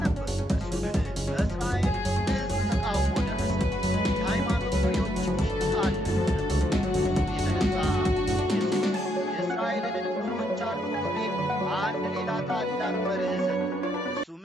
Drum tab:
CC |----------------|----------------|----------------|----------------|
HH |xxoxxxo-xxoxxxox|xxo-xxo-xxoxxxox|xxoxxxo-xxoxxxox|xxoxxxo-xxoxxxox|
SD |----------------|----o-------o---|----o-o-----o---|----o-------o---|
BD |o---o---o---o---|o---o---o---o---|o---o---o---o---|o---o---o---o---|

CC |----------------|x---------------|----------------|----------------|
HH |xxoxxxoxxxoxxxox|----------------|----------------|----------------|
SD |----o-o-----oooo|----------------|----------------|----------------|
BD |o---o-o-o-------|----------------|----------------|----------------|